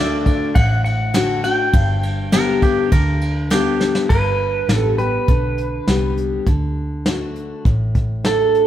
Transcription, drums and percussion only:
0, 0, Header, 1, 2, 480
1, 0, Start_track
1, 0, Key_signature, 1, "major"
1, 0, Tempo, 591716
1, 1408, Time_signature, 4, 2, 24, 8
1, 7032, End_track
2, 0, Start_track
2, 0, Title_t, "Drums"
2, 212, Note_on_c, 9, 36, 80
2, 213, Note_on_c, 9, 51, 65
2, 293, Note_off_c, 9, 36, 0
2, 294, Note_off_c, 9, 51, 0
2, 451, Note_on_c, 9, 36, 114
2, 451, Note_on_c, 9, 51, 89
2, 532, Note_off_c, 9, 36, 0
2, 533, Note_off_c, 9, 51, 0
2, 692, Note_on_c, 9, 51, 59
2, 773, Note_off_c, 9, 51, 0
2, 927, Note_on_c, 9, 38, 119
2, 927, Note_on_c, 9, 51, 85
2, 1008, Note_off_c, 9, 38, 0
2, 1008, Note_off_c, 9, 51, 0
2, 1166, Note_on_c, 9, 51, 75
2, 1248, Note_off_c, 9, 51, 0
2, 1407, Note_on_c, 9, 51, 88
2, 1408, Note_on_c, 9, 36, 120
2, 1488, Note_off_c, 9, 51, 0
2, 1489, Note_off_c, 9, 36, 0
2, 1647, Note_on_c, 9, 51, 73
2, 1728, Note_off_c, 9, 51, 0
2, 1885, Note_on_c, 9, 38, 115
2, 1885, Note_on_c, 9, 51, 97
2, 1966, Note_off_c, 9, 38, 0
2, 1966, Note_off_c, 9, 51, 0
2, 2127, Note_on_c, 9, 51, 68
2, 2128, Note_on_c, 9, 36, 85
2, 2208, Note_off_c, 9, 51, 0
2, 2209, Note_off_c, 9, 36, 0
2, 2366, Note_on_c, 9, 51, 83
2, 2368, Note_on_c, 9, 36, 110
2, 2447, Note_off_c, 9, 51, 0
2, 2449, Note_off_c, 9, 36, 0
2, 2606, Note_on_c, 9, 51, 63
2, 2687, Note_off_c, 9, 51, 0
2, 2847, Note_on_c, 9, 38, 110
2, 2847, Note_on_c, 9, 51, 84
2, 2928, Note_off_c, 9, 38, 0
2, 2928, Note_off_c, 9, 51, 0
2, 3087, Note_on_c, 9, 38, 73
2, 3168, Note_off_c, 9, 38, 0
2, 3203, Note_on_c, 9, 38, 90
2, 3284, Note_off_c, 9, 38, 0
2, 3324, Note_on_c, 9, 49, 81
2, 3326, Note_on_c, 9, 36, 94
2, 3405, Note_off_c, 9, 49, 0
2, 3407, Note_off_c, 9, 36, 0
2, 3805, Note_on_c, 9, 38, 108
2, 3805, Note_on_c, 9, 42, 59
2, 3886, Note_off_c, 9, 38, 0
2, 3886, Note_off_c, 9, 42, 0
2, 4044, Note_on_c, 9, 42, 51
2, 4125, Note_off_c, 9, 42, 0
2, 4284, Note_on_c, 9, 42, 57
2, 4285, Note_on_c, 9, 36, 95
2, 4365, Note_off_c, 9, 42, 0
2, 4367, Note_off_c, 9, 36, 0
2, 4525, Note_on_c, 9, 42, 57
2, 4606, Note_off_c, 9, 42, 0
2, 4766, Note_on_c, 9, 38, 100
2, 4766, Note_on_c, 9, 42, 56
2, 4847, Note_off_c, 9, 38, 0
2, 4847, Note_off_c, 9, 42, 0
2, 5007, Note_on_c, 9, 42, 59
2, 5088, Note_off_c, 9, 42, 0
2, 5244, Note_on_c, 9, 42, 55
2, 5245, Note_on_c, 9, 36, 93
2, 5325, Note_off_c, 9, 42, 0
2, 5326, Note_off_c, 9, 36, 0
2, 5725, Note_on_c, 9, 38, 103
2, 5725, Note_on_c, 9, 42, 58
2, 5806, Note_off_c, 9, 38, 0
2, 5806, Note_off_c, 9, 42, 0
2, 5966, Note_on_c, 9, 42, 56
2, 6047, Note_off_c, 9, 42, 0
2, 6208, Note_on_c, 9, 36, 95
2, 6208, Note_on_c, 9, 42, 49
2, 6289, Note_off_c, 9, 36, 0
2, 6289, Note_off_c, 9, 42, 0
2, 6448, Note_on_c, 9, 42, 51
2, 6450, Note_on_c, 9, 36, 71
2, 6529, Note_off_c, 9, 42, 0
2, 6531, Note_off_c, 9, 36, 0
2, 6688, Note_on_c, 9, 38, 99
2, 6688, Note_on_c, 9, 42, 55
2, 6769, Note_off_c, 9, 38, 0
2, 6769, Note_off_c, 9, 42, 0
2, 6932, Note_on_c, 9, 42, 58
2, 7013, Note_off_c, 9, 42, 0
2, 7032, End_track
0, 0, End_of_file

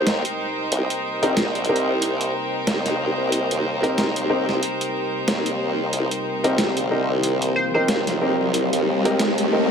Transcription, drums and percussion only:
0, 0, Header, 1, 2, 480
1, 0, Start_track
1, 0, Key_signature, -3, "minor"
1, 0, Tempo, 652174
1, 529, Time_signature, 4, 2, 24, 8
1, 7142, End_track
2, 0, Start_track
2, 0, Title_t, "Drums"
2, 49, Note_on_c, 9, 38, 122
2, 49, Note_on_c, 9, 42, 83
2, 122, Note_off_c, 9, 38, 0
2, 122, Note_off_c, 9, 42, 0
2, 184, Note_on_c, 9, 42, 55
2, 257, Note_off_c, 9, 42, 0
2, 529, Note_on_c, 9, 42, 81
2, 602, Note_off_c, 9, 42, 0
2, 665, Note_on_c, 9, 42, 54
2, 738, Note_off_c, 9, 42, 0
2, 904, Note_on_c, 9, 42, 37
2, 977, Note_off_c, 9, 42, 0
2, 1006, Note_on_c, 9, 38, 117
2, 1006, Note_on_c, 9, 42, 77
2, 1080, Note_off_c, 9, 38, 0
2, 1080, Note_off_c, 9, 42, 0
2, 1143, Note_on_c, 9, 42, 24
2, 1211, Note_off_c, 9, 42, 0
2, 1211, Note_on_c, 9, 42, 31
2, 1285, Note_off_c, 9, 42, 0
2, 1294, Note_on_c, 9, 42, 43
2, 1367, Note_off_c, 9, 42, 0
2, 1486, Note_on_c, 9, 42, 82
2, 1560, Note_off_c, 9, 42, 0
2, 1625, Note_on_c, 9, 42, 53
2, 1698, Note_off_c, 9, 42, 0
2, 1966, Note_on_c, 9, 38, 124
2, 1966, Note_on_c, 9, 42, 79
2, 2040, Note_off_c, 9, 38, 0
2, 2040, Note_off_c, 9, 42, 0
2, 2103, Note_on_c, 9, 40, 37
2, 2103, Note_on_c, 9, 42, 53
2, 2176, Note_off_c, 9, 40, 0
2, 2176, Note_off_c, 9, 42, 0
2, 2445, Note_on_c, 9, 42, 80
2, 2519, Note_off_c, 9, 42, 0
2, 2584, Note_on_c, 9, 42, 54
2, 2658, Note_off_c, 9, 42, 0
2, 2825, Note_on_c, 9, 42, 36
2, 2898, Note_off_c, 9, 42, 0
2, 2929, Note_on_c, 9, 38, 116
2, 2929, Note_on_c, 9, 42, 74
2, 3002, Note_off_c, 9, 38, 0
2, 3002, Note_off_c, 9, 42, 0
2, 3064, Note_on_c, 9, 42, 52
2, 3137, Note_off_c, 9, 42, 0
2, 3303, Note_on_c, 9, 40, 49
2, 3377, Note_off_c, 9, 40, 0
2, 3405, Note_on_c, 9, 42, 80
2, 3479, Note_off_c, 9, 42, 0
2, 3541, Note_on_c, 9, 42, 51
2, 3615, Note_off_c, 9, 42, 0
2, 3884, Note_on_c, 9, 38, 121
2, 3884, Note_on_c, 9, 42, 78
2, 3958, Note_off_c, 9, 38, 0
2, 3958, Note_off_c, 9, 42, 0
2, 4019, Note_on_c, 9, 42, 50
2, 4092, Note_off_c, 9, 42, 0
2, 4364, Note_on_c, 9, 42, 74
2, 4437, Note_off_c, 9, 42, 0
2, 4500, Note_on_c, 9, 42, 52
2, 4574, Note_off_c, 9, 42, 0
2, 4742, Note_on_c, 9, 42, 35
2, 4816, Note_off_c, 9, 42, 0
2, 4845, Note_on_c, 9, 38, 117
2, 4845, Note_on_c, 9, 42, 72
2, 4918, Note_off_c, 9, 38, 0
2, 4918, Note_off_c, 9, 42, 0
2, 4981, Note_on_c, 9, 42, 49
2, 5055, Note_off_c, 9, 42, 0
2, 5324, Note_on_c, 9, 42, 76
2, 5398, Note_off_c, 9, 42, 0
2, 5460, Note_on_c, 9, 42, 52
2, 5533, Note_off_c, 9, 42, 0
2, 5803, Note_on_c, 9, 38, 116
2, 5803, Note_on_c, 9, 42, 79
2, 5876, Note_off_c, 9, 38, 0
2, 5876, Note_off_c, 9, 42, 0
2, 5941, Note_on_c, 9, 40, 38
2, 5941, Note_on_c, 9, 42, 50
2, 6015, Note_off_c, 9, 40, 0
2, 6015, Note_off_c, 9, 42, 0
2, 6286, Note_on_c, 9, 42, 76
2, 6359, Note_off_c, 9, 42, 0
2, 6425, Note_on_c, 9, 42, 54
2, 6499, Note_off_c, 9, 42, 0
2, 6664, Note_on_c, 9, 42, 34
2, 6737, Note_off_c, 9, 42, 0
2, 6767, Note_on_c, 9, 38, 113
2, 6767, Note_on_c, 9, 42, 76
2, 6841, Note_off_c, 9, 38, 0
2, 6841, Note_off_c, 9, 42, 0
2, 6904, Note_on_c, 9, 42, 49
2, 6977, Note_off_c, 9, 42, 0
2, 7142, End_track
0, 0, End_of_file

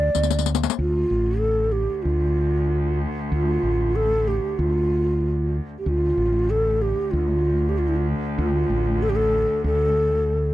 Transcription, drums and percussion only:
0, 0, Header, 1, 2, 480
1, 0, Start_track
1, 0, Key_signature, -1, "minor"
1, 0, Tempo, 632911
1, 595, Time_signature, 4, 2, 24, 8
1, 7992, End_track
2, 0, Start_track
2, 0, Title_t, "Riq"
2, 112, Note_on_c, 9, 54, 54
2, 177, Note_off_c, 9, 54, 0
2, 177, Note_on_c, 9, 54, 56
2, 231, Note_off_c, 9, 54, 0
2, 231, Note_on_c, 9, 54, 64
2, 293, Note_off_c, 9, 54, 0
2, 293, Note_on_c, 9, 54, 63
2, 349, Note_off_c, 9, 54, 0
2, 349, Note_on_c, 9, 54, 68
2, 415, Note_off_c, 9, 54, 0
2, 415, Note_on_c, 9, 54, 81
2, 481, Note_off_c, 9, 54, 0
2, 481, Note_on_c, 9, 54, 89
2, 529, Note_off_c, 9, 54, 0
2, 529, Note_on_c, 9, 54, 94
2, 605, Note_off_c, 9, 54, 0
2, 7992, End_track
0, 0, End_of_file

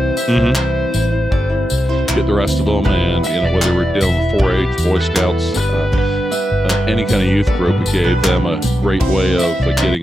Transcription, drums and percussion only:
0, 0, Header, 1, 2, 480
1, 0, Start_track
1, 0, Key_signature, 0, "major"
1, 0, Tempo, 769231
1, 1787, Time_signature, 4, 2, 24, 8
1, 6208, End_track
2, 0, Start_track
2, 0, Title_t, "Drums"
2, 106, Note_on_c, 9, 54, 72
2, 168, Note_off_c, 9, 54, 0
2, 345, Note_on_c, 9, 39, 114
2, 407, Note_off_c, 9, 39, 0
2, 585, Note_on_c, 9, 54, 59
2, 648, Note_off_c, 9, 54, 0
2, 823, Note_on_c, 9, 36, 103
2, 886, Note_off_c, 9, 36, 0
2, 1060, Note_on_c, 9, 54, 69
2, 1122, Note_off_c, 9, 54, 0
2, 1303, Note_on_c, 9, 39, 104
2, 1365, Note_off_c, 9, 39, 0
2, 1544, Note_on_c, 9, 54, 64
2, 1606, Note_off_c, 9, 54, 0
2, 1784, Note_on_c, 9, 36, 103
2, 1847, Note_off_c, 9, 36, 0
2, 2022, Note_on_c, 9, 54, 70
2, 2084, Note_off_c, 9, 54, 0
2, 2259, Note_on_c, 9, 39, 116
2, 2321, Note_off_c, 9, 39, 0
2, 2501, Note_on_c, 9, 54, 66
2, 2564, Note_off_c, 9, 54, 0
2, 2743, Note_on_c, 9, 36, 120
2, 2806, Note_off_c, 9, 36, 0
2, 2981, Note_on_c, 9, 54, 65
2, 3044, Note_off_c, 9, 54, 0
2, 3222, Note_on_c, 9, 39, 105
2, 3285, Note_off_c, 9, 39, 0
2, 3459, Note_on_c, 9, 54, 65
2, 3522, Note_off_c, 9, 54, 0
2, 3702, Note_on_c, 9, 36, 109
2, 3765, Note_off_c, 9, 36, 0
2, 3942, Note_on_c, 9, 54, 73
2, 4005, Note_off_c, 9, 54, 0
2, 4181, Note_on_c, 9, 39, 121
2, 4243, Note_off_c, 9, 39, 0
2, 4422, Note_on_c, 9, 54, 67
2, 4484, Note_off_c, 9, 54, 0
2, 4663, Note_on_c, 9, 36, 106
2, 4725, Note_off_c, 9, 36, 0
2, 4903, Note_on_c, 9, 54, 70
2, 4965, Note_off_c, 9, 54, 0
2, 5144, Note_on_c, 9, 39, 101
2, 5206, Note_off_c, 9, 39, 0
2, 5380, Note_on_c, 9, 54, 67
2, 5443, Note_off_c, 9, 54, 0
2, 5619, Note_on_c, 9, 49, 106
2, 5622, Note_on_c, 9, 36, 113
2, 5682, Note_off_c, 9, 49, 0
2, 5685, Note_off_c, 9, 36, 0
2, 5862, Note_on_c, 9, 54, 65
2, 5924, Note_off_c, 9, 54, 0
2, 6102, Note_on_c, 9, 39, 116
2, 6164, Note_off_c, 9, 39, 0
2, 6208, End_track
0, 0, End_of_file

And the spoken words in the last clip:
So. Mm-hmm. Get the rest of them, and you know whether we're dealing with 4-H, Boy Scouts, uh, uh, any kind of youth group, it gave them a great way of uh, getting